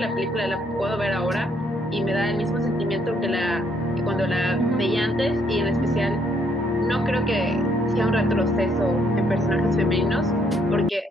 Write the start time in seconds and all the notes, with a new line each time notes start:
Already playing: D#2 A#2 D#3 G#3 A#3 C#4 F4 A#4
5.01 A#3 A#4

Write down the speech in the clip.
la película la puedo ver ahora y me da el mismo sentimiento que la cuando la veía antes y en especial no creo que sea un retroceso en personajes femeninos porque